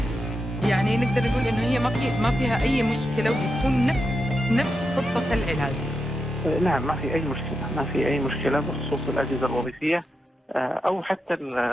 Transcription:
0, 0, Header, 1, 5, 480
1, 0, Start_track
1, 0, Key_signature, -1, "minor"
1, 0, Tempo, 662252
1, 1885, Time_signature, 4, 2, 24, 8
1, 2861, Tempo, 696056
1, 7726, End_track
2, 0, Start_track
2, 0, Title_t, "Lead electric guitar"
2, 0, Program_c, 0, 29
2, 470, Note_on_c, 0, 79, 104
2, 1153, Note_off_c, 0, 79, 0
2, 1186, Note_on_c, 0, 74, 96
2, 1408, Note_off_c, 0, 74, 0
2, 1415, Note_on_c, 0, 77, 92
2, 1640, Note_off_c, 0, 77, 0
2, 1649, Note_on_c, 0, 77, 101
2, 2115, Note_off_c, 0, 77, 0
2, 2381, Note_on_c, 0, 79, 102
2, 2894, Note_off_c, 0, 79, 0
2, 2894, Note_on_c, 0, 77, 102
2, 3080, Note_off_c, 0, 77, 0
2, 3113, Note_on_c, 0, 77, 87
2, 3334, Note_off_c, 0, 77, 0
2, 3344, Note_on_c, 0, 74, 93
2, 3570, Note_off_c, 0, 74, 0
2, 3585, Note_on_c, 0, 74, 88
2, 3811, Note_off_c, 0, 74, 0
2, 7726, End_track
3, 0, Start_track
3, 0, Title_t, "Distorted electric guitar"
3, 0, Program_c, 1, 30
3, 0, Note_on_c, 1, 46, 100
3, 443, Note_off_c, 1, 46, 0
3, 448, Note_on_c, 1, 48, 102
3, 918, Note_off_c, 1, 48, 0
3, 921, Note_on_c, 1, 46, 100
3, 1634, Note_off_c, 1, 46, 0
3, 1640, Note_on_c, 1, 48, 104
3, 1876, Note_off_c, 1, 48, 0
3, 1881, Note_on_c, 1, 50, 100
3, 2605, Note_off_c, 1, 50, 0
3, 2609, Note_on_c, 1, 48, 88
3, 2848, Note_off_c, 1, 48, 0
3, 2856, Note_on_c, 1, 48, 100
3, 3323, Note_off_c, 1, 48, 0
3, 3327, Note_on_c, 1, 53, 97
3, 3793, Note_on_c, 1, 38, 83
3, 3801, Note_off_c, 1, 53, 0
3, 3812, Note_on_c, 1, 45, 95
3, 3822, Note_on_c, 1, 50, 104
3, 6760, Note_off_c, 1, 38, 0
3, 6770, Note_off_c, 1, 45, 0
3, 6775, Note_off_c, 1, 50, 0
3, 7726, End_track
4, 0, Start_track
4, 0, Title_t, "Fingered electric bass"
4, 0, Program_c, 2, 33
4, 0, Note_on_c, 2, 34, 90
4, 422, Note_off_c, 2, 34, 0
4, 444, Note_on_c, 2, 36, 90
4, 894, Note_off_c, 2, 36, 0
4, 925, Note_on_c, 2, 34, 88
4, 1614, Note_off_c, 2, 34, 0
4, 1646, Note_on_c, 2, 36, 86
4, 1869, Note_off_c, 2, 36, 0
4, 1882, Note_on_c, 2, 38, 89
4, 2584, Note_off_c, 2, 38, 0
4, 2614, Note_on_c, 2, 36, 94
4, 2843, Note_off_c, 2, 36, 0
4, 2860, Note_on_c, 2, 36, 92
4, 3304, Note_off_c, 2, 36, 0
4, 3337, Note_on_c, 2, 41, 93
4, 3785, Note_off_c, 2, 41, 0
4, 3807, Note_on_c, 2, 26, 92
4, 6740, Note_off_c, 2, 26, 0
4, 7726, End_track
5, 0, Start_track
5, 0, Title_t, "Drums"
5, 448, Note_on_c, 9, 46, 58
5, 461, Note_on_c, 9, 38, 114
5, 521, Note_off_c, 9, 46, 0
5, 534, Note_off_c, 9, 38, 0
5, 923, Note_on_c, 9, 36, 108
5, 925, Note_on_c, 9, 46, 63
5, 996, Note_off_c, 9, 36, 0
5, 998, Note_off_c, 9, 46, 0
5, 1403, Note_on_c, 9, 46, 58
5, 1416, Note_on_c, 9, 38, 113
5, 1475, Note_off_c, 9, 46, 0
5, 1488, Note_off_c, 9, 38, 0
5, 1538, Note_on_c, 9, 38, 31
5, 1610, Note_off_c, 9, 38, 0
5, 1643, Note_on_c, 9, 36, 99
5, 1716, Note_off_c, 9, 36, 0
5, 1884, Note_on_c, 9, 36, 108
5, 1886, Note_on_c, 9, 46, 58
5, 1957, Note_off_c, 9, 36, 0
5, 1958, Note_off_c, 9, 46, 0
5, 2365, Note_on_c, 9, 46, 54
5, 2378, Note_on_c, 9, 38, 112
5, 2438, Note_off_c, 9, 46, 0
5, 2451, Note_off_c, 9, 38, 0
5, 2614, Note_on_c, 9, 36, 102
5, 2687, Note_off_c, 9, 36, 0
5, 2859, Note_on_c, 9, 46, 51
5, 2861, Note_on_c, 9, 36, 111
5, 2928, Note_off_c, 9, 46, 0
5, 2930, Note_off_c, 9, 36, 0
5, 3328, Note_on_c, 9, 46, 53
5, 3341, Note_on_c, 9, 38, 115
5, 3397, Note_off_c, 9, 46, 0
5, 3410, Note_off_c, 9, 38, 0
5, 3566, Note_on_c, 9, 48, 56
5, 3635, Note_off_c, 9, 48, 0
5, 3702, Note_on_c, 9, 38, 81
5, 3771, Note_off_c, 9, 38, 0
5, 3810, Note_on_c, 9, 36, 100
5, 3879, Note_off_c, 9, 36, 0
5, 7726, End_track
0, 0, End_of_file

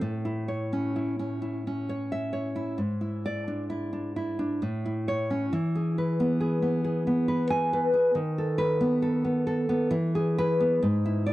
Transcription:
0, 0, Header, 1, 2, 480
1, 0, Start_track
1, 0, Key_signature, 3, "major"
1, 0, Tempo, 938967
1, 6, Time_signature, 3, 2, 24, 8
1, 966, Tempo, 913242
1, 2886, Tempo, 882353
1, 6034, End_track
2, 0, Start_track
2, 0, Title_t, "Nylon-string guitar"
2, 0, Program_c, 0, 24
2, 7, Note_on_c, 0, 45, 56
2, 128, Note_on_c, 0, 64, 44
2, 247, Note_on_c, 0, 73, 44
2, 372, Note_on_c, 0, 61, 43
2, 484, Note_off_c, 0, 64, 0
2, 490, Note_on_c, 0, 64, 44
2, 604, Note_off_c, 0, 61, 0
2, 610, Note_on_c, 0, 61, 39
2, 719, Note_off_c, 0, 64, 0
2, 725, Note_on_c, 0, 64, 43
2, 848, Note_off_c, 0, 61, 0
2, 854, Note_on_c, 0, 61, 44
2, 962, Note_off_c, 0, 73, 0
2, 968, Note_on_c, 0, 73, 47
2, 1086, Note_on_c, 0, 76, 60
2, 1190, Note_off_c, 0, 73, 0
2, 1197, Note_on_c, 0, 73, 49
2, 1277, Note_off_c, 0, 76, 0
2, 1310, Note_off_c, 0, 64, 0
2, 1316, Note_on_c, 0, 64, 44
2, 1425, Note_off_c, 0, 45, 0
2, 1433, Note_on_c, 0, 44, 55
2, 1441, Note_off_c, 0, 64, 0
2, 1441, Note_off_c, 0, 73, 0
2, 1448, Note_off_c, 0, 61, 0
2, 1555, Note_on_c, 0, 64, 42
2, 1684, Note_on_c, 0, 74, 61
2, 1800, Note_on_c, 0, 62, 45
2, 1878, Note_off_c, 0, 74, 0
2, 1910, Note_off_c, 0, 64, 0
2, 1916, Note_on_c, 0, 64, 45
2, 2031, Note_off_c, 0, 62, 0
2, 2037, Note_on_c, 0, 62, 42
2, 2155, Note_off_c, 0, 64, 0
2, 2161, Note_on_c, 0, 64, 47
2, 2273, Note_off_c, 0, 62, 0
2, 2280, Note_on_c, 0, 62, 49
2, 2381, Note_off_c, 0, 44, 0
2, 2401, Note_on_c, 0, 45, 55
2, 2404, Note_off_c, 0, 62, 0
2, 2405, Note_off_c, 0, 64, 0
2, 2525, Note_on_c, 0, 64, 46
2, 2643, Note_on_c, 0, 73, 65
2, 2761, Note_on_c, 0, 61, 45
2, 2835, Note_off_c, 0, 73, 0
2, 2867, Note_off_c, 0, 45, 0
2, 2877, Note_on_c, 0, 52, 61
2, 2882, Note_off_c, 0, 61, 0
2, 2883, Note_off_c, 0, 64, 0
2, 3001, Note_on_c, 0, 68, 49
2, 3125, Note_on_c, 0, 71, 50
2, 3243, Note_on_c, 0, 59, 50
2, 3349, Note_off_c, 0, 68, 0
2, 3355, Note_on_c, 0, 68, 52
2, 3468, Note_off_c, 0, 59, 0
2, 3474, Note_on_c, 0, 59, 42
2, 3587, Note_off_c, 0, 68, 0
2, 3594, Note_on_c, 0, 68, 50
2, 3710, Note_off_c, 0, 59, 0
2, 3717, Note_on_c, 0, 59, 49
2, 3825, Note_off_c, 0, 71, 0
2, 3832, Note_on_c, 0, 71, 52
2, 3951, Note_off_c, 0, 71, 0
2, 3953, Note_on_c, 0, 80, 73
2, 4077, Note_on_c, 0, 71, 53
2, 4148, Note_off_c, 0, 80, 0
2, 4181, Note_off_c, 0, 68, 0
2, 4188, Note_on_c, 0, 68, 50
2, 4292, Note_off_c, 0, 52, 0
2, 4303, Note_on_c, 0, 51, 64
2, 4312, Note_off_c, 0, 68, 0
2, 4317, Note_off_c, 0, 59, 0
2, 4317, Note_off_c, 0, 71, 0
2, 4431, Note_on_c, 0, 69, 49
2, 4539, Note_on_c, 0, 71, 74
2, 4661, Note_on_c, 0, 59, 57
2, 4737, Note_off_c, 0, 71, 0
2, 4773, Note_off_c, 0, 69, 0
2, 4779, Note_on_c, 0, 69, 56
2, 4894, Note_off_c, 0, 59, 0
2, 4900, Note_on_c, 0, 59, 49
2, 5014, Note_off_c, 0, 69, 0
2, 5021, Note_on_c, 0, 69, 55
2, 5136, Note_off_c, 0, 59, 0
2, 5143, Note_on_c, 0, 59, 57
2, 5250, Note_off_c, 0, 51, 0
2, 5260, Note_on_c, 0, 52, 73
2, 5272, Note_off_c, 0, 59, 0
2, 5272, Note_off_c, 0, 69, 0
2, 5393, Note_on_c, 0, 68, 58
2, 5520, Note_on_c, 0, 71, 82
2, 5639, Note_on_c, 0, 59, 57
2, 5715, Note_off_c, 0, 71, 0
2, 5741, Note_off_c, 0, 52, 0
2, 5760, Note_on_c, 0, 44, 72
2, 5761, Note_off_c, 0, 68, 0
2, 5762, Note_off_c, 0, 59, 0
2, 5885, Note_on_c, 0, 64, 57
2, 5999, Note_on_c, 0, 74, 61
2, 6034, Note_off_c, 0, 44, 0
2, 6034, Note_off_c, 0, 64, 0
2, 6034, Note_off_c, 0, 74, 0
2, 6034, End_track
0, 0, End_of_file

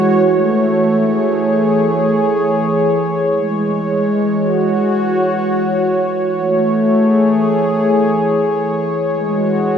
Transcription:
0, 0, Header, 1, 2, 480
1, 0, Start_track
1, 0, Key_signature, 3, "major"
1, 0, Tempo, 500000
1, 9380, End_track
2, 0, Start_track
2, 0, Title_t, "Analog synth pad"
2, 0, Program_c, 0, 89
2, 0, Note_on_c, 0, 52, 82
2, 0, Note_on_c, 0, 56, 91
2, 0, Note_on_c, 0, 66, 86
2, 0, Note_on_c, 0, 73, 71
2, 235, Note_off_c, 0, 56, 0
2, 313, Note_on_c, 0, 57, 66
2, 990, Note_on_c, 0, 68, 73
2, 1326, Note_off_c, 0, 66, 0
2, 2993, Note_off_c, 0, 57, 0
2, 3214, Note_on_c, 0, 56, 62
2, 3868, Note_off_c, 0, 68, 0
2, 4209, Note_on_c, 0, 66, 78
2, 5695, Note_off_c, 0, 56, 0
2, 6097, Note_on_c, 0, 57, 76
2, 6675, Note_on_c, 0, 68, 75
2, 6769, Note_off_c, 0, 66, 0
2, 8392, Note_off_c, 0, 57, 0
2, 8738, Note_on_c, 0, 56, 66
2, 8933, Note_on_c, 0, 66, 68
2, 9380, Note_off_c, 0, 52, 0
2, 9380, Note_off_c, 0, 56, 0
2, 9380, Note_off_c, 0, 66, 0
2, 9380, Note_off_c, 0, 68, 0
2, 9380, Note_off_c, 0, 73, 0
2, 9380, End_track
0, 0, End_of_file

